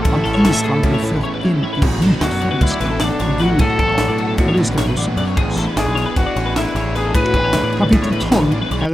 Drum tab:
CC |---------|x--------|---------|---------|
RD |xxxxxx---|-xxxxxxxx|xxxxxxxxx|xxxxxxxxx|
SD |-oo------|-oo--oooo|--o---o--|--ooo-ooo|
BD |o---o----|o---o----|oo--o----|o---o----|

CC |---------|
RD |xxxxxxxxx|
SD |--o---o--|
BD |oo--o----|